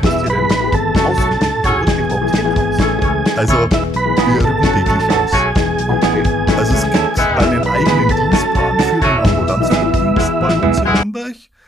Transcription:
<<
  \new Staff \with { instrumentName = "Tonewheel organ" } { \time 4/4 \key e \major \tempo 4 = 130 e'8 b'4 a'2 gis'8~ | gis'2.~ gis'8 r8 | e'8 b'4 a'2 gis'8~ | gis'2.~ gis'8 r8 |
e'8 b'4 a'2 e'8~ | e'2.~ e'8 r8 | }
  \new Staff \with { instrumentName = "Clean electric guitar" } { \time 4/4 \key e \major r1 | r1 | r4 <b e' gis'>8 r4. <cis' fis' a'>8 r8 | r4 <b e' gis'>8 r4. <cis' e' a'>8 r8 |
r4 <b e' gis'>8 r4. <cis' fis' a'>8 r8 | r4 <b e' gis'>8 r4. <b e' gis'>8 r8 | }
  \new Staff \with { instrumentName = "Horn section" } { \time 4/4 \key e \major r2 <a cis' fis' a'>16 r16 <a cis' fis' a'>16 r8. <cis' fis' a' cis''>8 | r2 <cis' e' a' cis''>16 r16 <cis' e' a' cis''>16 r8. <cis' e' a' cis''>8 | r2 <a cis' fis' a'>16 r16 <a cis' fis' a'>16 r8. <fis a cis' fis'>8 | r2 <e a cis' e'>16 r16 <e a cis' e'>16 r8. <e gis b e'>8~ |
<e gis b e'>16 r4. r16 <fis a cis' fis'>16 r16 <fis a cis' fis'>16 r8. <fis a cis' fis'>8 | r2 <gis b e' gis'>16 r16 <gis b e' gis'>16 r8. <gis b e' gis'>8 | }
  \new Staff \with { instrumentName = "Upright piano" } { \time 4/4 \key e \major <e b gis'>8 r16 <e b gis'>16 r16 <e b g' gis'>8. <fis cis' gis' a'>4. r8 | <e b gis'>8 r16 <e b gis'>16 r16 <e b gis'>8. <e a cis'>4. r8 | <e b gis'>8 r16 <e b gis'>16 r16 <e b g' gis'>8. <fis cis' a'>4. r8 | <e b gis'>8 r16 <e b gis'>16 r16 <e b gis'>8. <e a cis'>4. r8 |
<e b gis'>8 r16 <e b gis'>16 r16 <e b gis'>8. <fis cis' a'>4. r8 | <e b gis'>8 r16 <e b dis'>16 r16 <e b e'>8. <e b gis'>4. r8 | }
  \new Staff \with { instrumentName = "Fingered electric bass" } { \clef bass \time 4/4 \key e \major e,,8 b,,8 a,,8 gis,,8 fis,,8 b,,8 cis,16 r16 e,,16 dis,,16 | e,,8 b,,8 a,,8 gis,,8 a,,8 cis,8 r8 dis,8 | e,,8 b,,8 a,,8 gis,,8 fis,,8 a,,4 b,,8 | e,,8 b,,8 a,,8 gis,,8 a,,8 cis,8 dis,16 r16 e,,16 dis,,16 |
e,,8 b,,8 a,,8 gis,,8 fis,,16 r16 b,,8 cis,16 r16 e,,16 dis,,16 | e,,8 b,,8 gis,,8 fis,,8 e,,16 r16 a,,8 b,,16 r16 e,,16 dis,,16 | }
  \new DrumStaff \with { instrumentName = "Drums" } \drummode { \time 4/4 <hh bd sn>8 hh8 <hh sn>8 <hh bd>8 <hh bd sn>8 <hh bd>16 sn16 <hh sn>8 <hh bd>8 | <hh bd sn>8 hh8 <hh sn>8 <hh bd>8 <hh bd sn>8 <hh bd>8 <hh sn>8 <hh bd>8 | <hh bd sn>8 hh8 <hh sn>8 <hh bd>8 <hh bd sn>8 <hh bd>16 sn16 <hh sn>8 <hh bd>8 | <hh bd sn>8 hh8 <hh sn>8 <hh bd>8 <hh bd sn>8 <hh bd>16 sn16 <hh sn>8 <hh bd>8 |
<hh bd sn>8 hh8 <hh sn>8 <hh bd>8 <hh bd sn>8 <hh bd>8 <hh sn>8 <hh bd>8 | <hh bd sn>8 hh8 <hh sn>8 <hh bd>8 \tuplet 3/2 { <bd sn>8 r8 sn8 toml8 tomfh8 sn8 } | }
>>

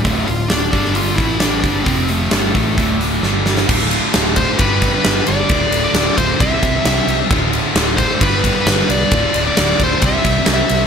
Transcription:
<<
  \new Staff \with { instrumentName = "Lead electric guitar" } { \time 4/4 \key d \minor \tempo 4 = 133 a8 f'8 d'8 d'8 f'8 e'8 d'8 d'8 | c'8 a2 r4. | \key d \dorian r4. c''8 b'8. b'8. d''8~ | d''8. d''8. c''8 e''4 e''8. r16 |
r4. c''8 b'8. b'8. d''8~ | d''8. d''8. c''8 e''4 e''8. r16 | }
  \new Staff \with { instrumentName = "Distorted electric guitar" } { \clef bass \time 4/4 \key d \minor <d, a, d>8 <d, a,>8 <d, a,>8 <g, d g>4 <a, e a>4 <g, d g>8 | <f, c f>4 <g, d g>8 <a, e a>8 <d, a, d>4 <g, d g>4 | \key d \dorian <d, a, d a f'>2 <g, d g b d' g'>2 | <d, a, d a f'>2 <c g c' e' g' c''>2 |
<d, a, d a f'>2 <g, d g b d' g'>2 | <d, a, d a f'>2 <c g c' e' g' c''>2 | }
  \new Staff \with { instrumentName = "Distorted electric guitar" } { \clef bass \time 4/4 \key d \minor <d, a, d>8 <d, a,>8 <d, a,>8 <g, d g>4 <a, e a>4 <g, d g>8 | <f, c f>4 <g, d g>8 <a, e a>8 <d, a, d>4 <g, d g>4 | \key d \dorian <d, a, d>2 <g, d g>2 | <d, a, d>2 <c g c'>2 |
<d, a, d>2 <g, d g>2 | <d, a, d>2 <c g c'>2 | }
  \new Staff \with { instrumentName = "Overdriven electric guitar" } { \clef bass \time 4/4 \key d \minor <d, a, d>8 <d, a,>8 <d, a,>8 <g, d g>4 <a, e a>4 <g, d g>8 | <f, c f>4 <g, d g>8 <a, e a>8 <d, a, d>4 <g, d g>4 | \key d \dorian <d, a, d>2 <g, d g>2 | <d, a, d>2 <c g c'>2 |
<d, a, d>2 <g, d g>2 | <d, a, d>2 <c g c'>2 | }
  \new Staff \with { instrumentName = "Fingered electric bass" } { \clef bass \time 4/4 \key d \minor d,,8 d,,8 d,,8 g,,4 a,,4 g,,8 | f,,4 g,,8 a,,8 d,,4 g,,4 | \key d \dorian d,,4 d,,4 g,,4 g,,8 g,,8 | d,,8 d,,8 d,,8 d,,8 c,8 c,8 c,8 c,8 |
d,,4 d,,4 g,,4 g,,8 c,8 | d,,8 d,,8 d,,8 d,,8 c,8 c,8 c,8 c,8 | }
  \new DrumStaff \with { instrumentName = "Drums" } \drummode { \time 4/4 <hho bd>8 hho8 <hho sn>8 <hho bd>16 sn16 hho8 <hho bd sn>8 <hho sn>8 <hho bd>8 | <hho bd>8 hho8 <hho sn>8 <hho bd>8 <hho bd>8 <hho sn>8 sn8 sn16 sn16 | <cymc bd>8 cymr8 <cymr sn>8 <bd cymr>8 <bd cymr>8 <bd cymr>8 <cymr sn>8 cymr8 | <bd cymr>8 cymr8 <cymr sn>8 <bd cymr>8 <bd cymr>8 <bd cymr>8 <cymr sn>8 cymr8 |
<bd cymr>8 cymr8 <cymr sn>8 <bd cymr>8 <bd cymr>8 <bd cymr>8 <cymr sn>8 cymr8 | <bd cymr>8 cymr8 <cymr sn>8 <bd cymr>8 <bd cymr>8 <bd cymr>8 <cymr sn>8 cymr8 | }
>>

